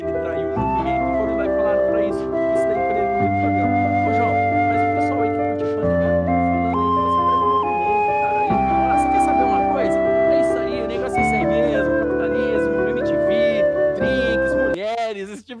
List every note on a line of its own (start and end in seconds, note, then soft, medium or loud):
0.00 0.52 E2 soft
0.00 0.58 D4 soft
0.00 0.59 E4 soft
0.00 0.34 G4 soft
0.00 0.15 B4 soft
0.00 0.58 E5 medium
0.15 0.48 B4 soft
0.34 0.56 G4 soft
0.56 3.14 C2 soft
0.56 0.84 A5 medium
0.79 1.14 E4 soft
0.85 1.16 F5 soft
1.01 1.35 C4 soft
1.14 1.47 E5 soft
1.24 1.58 E4 soft
1.45 1.79 G4 soft
1.45 2.05 D5 soft
1.67 2.01 C5 soft
1.88 2.23 E4 soft
2.10 2.44 G4 soft
2.32 2.66 E4 soft
2.32 2.77 E5 medium
2.55 2.89 G4 soft
2.75 3.10 C5 soft
2.75 5.51 F5 medium
2.98 3.19 G4 soft
3.20 5.77 G2 soft
3.43 3.76 D4 soft
3.64 3.97 B3 soft
3.84 4.19 D4 soft
4.06 4.41 A4 soft
4.30 4.64 D5 soft
4.51 4.86 D4 soft
4.74 5.08 A4 soft
4.97 5.30 D4 soft
5.17 5.51 A4 soft
5.39 5.73 D5 soft
5.61 5.81 A4 soft
5.81 8.46 F2 soft
5.81 6.29 D5 medium
6.05 6.41 F4 soft
6.28 6.65 C4 soft
6.28 6.75 F5 medium
6.53 6.88 F4 soft
6.74 7.10 G#4 soft
6.74 7.64 C6 medium
6.97 7.32 D5 soft
7.18 7.53 F4 soft
7.41 7.76 G#4 soft
7.63 7.98 F4 soft
7.63 8.49 G#5 medium
7.86 8.20 G#4 soft
8.08 8.42 D5 soft
8.29 8.50 G#4 soft
8.47 11.12 C2 soft
8.47 9.77 G5 medium
8.70 9.05 E4 soft
8.93 9.27 D4 soft
9.16 9.50 E4 soft
9.38 9.72 G4 soft
9.60 9.94 D5 soft
9.78 10.67 E5 medium
9.82 10.17 E4 soft
10.05 10.39 G4 soft
10.27 10.62 E4 soft
10.50 10.85 G4 soft
10.72 11.07 D5 soft
10.95 11.16 G4 soft
11.13 11.45 F#5 medium
11.17 13.98 D2 soft
11.41 11.76 E4 soft
11.41 11.76 D5 medium
11.63 11.99 D4 soft
11.74 12.05 C5 soft
11.86 12.22 E4 soft
12.04 13.03 B4 soft
12.10 12.46 F#4 soft
12.31 12.69 C5 soft
12.55 12.93 E4 soft
12.78 13.17 F#4 soft
13.01 13.41 E4 soft
13.01 13.99 D5 medium
13.27 13.66 F#4 soft
13.51 13.91 C5 soft
13.76 14.01 F#4 soft
13.99 14.74 C2 soft
13.99 14.74 C5 medium
14.27 14.67 E4 soft
14.51 14.74 D4 soft